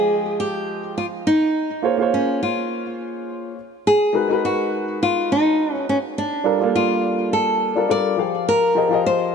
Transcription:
Already playing: F3 G#3 F4 G#4 D#5 G5
0.40 G4
0.98 F4
1.27 D#4
1.82 A#3 F4 G#4 C5 C#5
1.97 A#3 F4 G#4 C5
2.02 C#5
2.14 C#4
2.43 F4
3.87 G#4
4.13 G#3 D#4 F#4 A#4 B4
4.28 G#3 D#4 F#4 A#4
4.33 B4
4.45 F#4
5.03 F4
5.32 D#4
5.73 C#4
5.89 C#4
6.18 D4
6.44 G3 D4 F4 A4 A#4
6.58 G3 D4 F4 A4
6.63 A#3
6.75 F4
7.33 A4
7.75 G3 D4 F4 A4 A#4
7.88 G3 D4 F4 A4 A#4 D5
8.17 F3 F4 G4 G#4 F5
8.49 A#4
8.75 F3 F4 G4 G#4 D#5
8.89 F3 F4 G4 G#4
8.94 D#5
9.06 C5

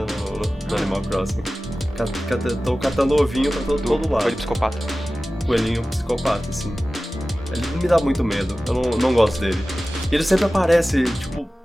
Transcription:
Already playing: B1 G3 E4 D5
0.09 snare, closed hi-hat, tambourine
0.18 kick, tambourine
0.26 E1, closed hi-hat, tambourine
0.35 closed hi-hat
0.44 F1, kick, closed hi-hat, tambourine
0.61 closed hi-hat
0.69 tambourine
0.78 snare, closed hi-hat, tambourine
0.86 tambourine
0.95 closed hi-hat
1.04 E1, closed hi-hat, tambourine
1.12 closed hi-hat, tambourine
1.29 E1, kick, closed hi-hat
1.46 snare, closed hi-hat, tambourine
1.55 closed hi-hat, tambourine
1.64 E1, closed hi-hat, tambourine
1.72 closed hi-hat
1.81 E1, kick, closed hi-hat, tambourine
1.98 closed hi-hat
2.06 tambourine
2.15 E2, snare, closed hi-hat, tambourine
2.32 E2, closed hi-hat
2.41 closed hi-hat
2.49 B1, closed hi-hat, tambourine
2.66 kick, closed hi-hat
2.84 snare, closed hi-hat, tambourine
2.92 kick, tambourine
3.01 E1, closed hi-hat, tambourine
3.09 closed hi-hat
3.18 kick, closed hi-hat, tambourine
3.35 F1, closed hi-hat
3.44 tambourine
3.52 snare, closed hi-hat, tambourine
3.61 tambourine
3.69 closed hi-hat
3.78 closed hi-hat, tambourine
3.86 closed hi-hat, tambourine
4.04 kick, closed hi-hat
4.21 snare, closed hi-hat, tambourine
4.29 closed hi-hat, tambourine
4.38 E1, closed hi-hat, tambourine
4.46 closed hi-hat
4.55 D2 F3, kick, closed hi-hat, tambourine
4.72 closed hi-hat
4.81 tambourine
4.89 D2, snare, closed hi-hat, tambourine
5.06 D2, closed hi-hat
5.15 closed hi-hat
5.24 A1, closed hi-hat, tambourine
5.41 kick, closed hi-hat
5.58 snare, closed hi-hat, tambourine
5.66 kick, tambourine
5.75 D2, closed hi-hat, tambourine
5.84 closed hi-hat
5.92 E1, kick, closed hi-hat, tambourine
6.09 closed hi-hat
6.18 tambourine
6.26 snare, closed hi-hat, tambourine
6.35 tambourine
6.44 closed hi-hat
6.52 closed hi-hat, tambourine
6.61 closed hi-hat, tambourine
6.78 D2, kick, closed hi-hat
6.95 snare, closed hi-hat, tambourine
7.04 closed hi-hat, tambourine
7.12 D2, closed hi-hat, tambourine
7.21 closed hi-hat
7.29 D2 D4, kick, closed hi-hat, tambourine
7.46 closed hi-hat
7.55 tambourine
7.64 D2, snare, closed hi-hat, tambourine
7.81 D2, closed hi-hat
7.89 closed hi-hat
7.98 A1, closed hi-hat, tambourine
8.15 kick, closed hi-hat
8.32 snare, closed hi-hat, tambourine
8.41 kick, tambourine
8.49 D2, closed hi-hat, tambourine
8.58 closed hi-hat
8.66 E1, kick, closed hi-hat, tambourine
8.75 closed hi-hat
8.84 D2, closed hi-hat
8.92 tambourine
9.01 snare, closed hi-hat, tambourine
9.09 snare, tambourine
9.18 closed hi-hat
9.26 closed hi-hat, tambourine
9.35 closed hi-hat, tambourine, reverse cymbal
9.52 kick, snare, closed hi-hat, tambourine
9.69 D2, snare, closed hi-hat, tambourine
9.78 kick, snare, closed hi-hat, tambourine
9.86 closed hi-hat, tambourine
9.95 snare, closed hi-hat
10.04 E1 G3 E4 D5, kick, closed hi-hat, tambourine
10.12 snare
10.21 closed hi-hat
10.29 tambourine
10.38 E2, snare, closed hi-hat, tambourine
10.55 E2, closed hi-hat
10.64 closed hi-hat
10.72 B1, closed hi-hat, tambourine
10.89 kick, closed hi-hat
11.06 snare, closed hi-hat, tambourine
11.15 kick, tambourine
11.24 E1, closed hi-hat, tambourine
11.32 snare, closed hi-hat

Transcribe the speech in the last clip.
No, no- no Ah. Animal Crossing. Tô catando ovinho pra to, Do todo lado. Coelho psicopata. Coelhinho psicopata, assim. Ele me dá muito medo. Eu não, não gosto dele. E ele sempre aparece, tipo.